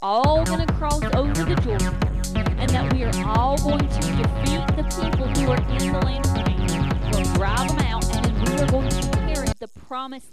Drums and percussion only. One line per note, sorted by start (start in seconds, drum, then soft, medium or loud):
0.24 kick loud
0.46 open hi-hat loud
0.68 kick loud
0.91 open hi-hat loud
1.13 kick loud
1.35 open hi-hat loud
1.57 kick loud
1.79 open hi-hat loud
2.02 kick loud
2.24 open hi-hat loud
2.46 kick loud
2.68 open hi-hat loud
2.91 kick loud
3.13 open hi-hat loud
3.35 kick loud
3.57 open hi-hat loud
3.80 kick loud
4.02 open hi-hat loud
4.24 kick loud
4.46 open hi-hat loud
4.68 kick loud
4.91 open hi-hat loud
5.13 kick loud
5.35 open hi-hat loud
5.57 kick loud
5.80 open hi-hat loud
6.02 kick loud
6.24 open hi-hat loud
6.46 kick loud
6.68 open hi-hat loud
6.91 kick loud
7.13 open hi-hat loud
7.24 open hi-hat medium
7.35 kick loud
7.35 closed hi-hat medium
7.57 open hi-hat loud
7.68 closed hi-hat medium
7.79 kick loud
7.79 closed hi-hat medium
8.02 open hi-hat loud
8.13 closed hi-hat medium
8.24 kick loud
8.24 closed hi-hat medium
8.46 open hi-hat loud
8.58 closed hi-hat medium
8.68 kick loud
8.68 closed hi-hat medium
8.91 open hi-hat loud
9.02 closed hi-hat medium
9.13 kick loud
9.13 closed hi-hat medium
9.35 open hi-hat loud
9.47 closed hi-hat medium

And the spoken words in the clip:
all going to cross over the Jordan and that we are all going to defeat the people who are in the land of Canaan. We're going to drive them out, and then we are going to inherit the promised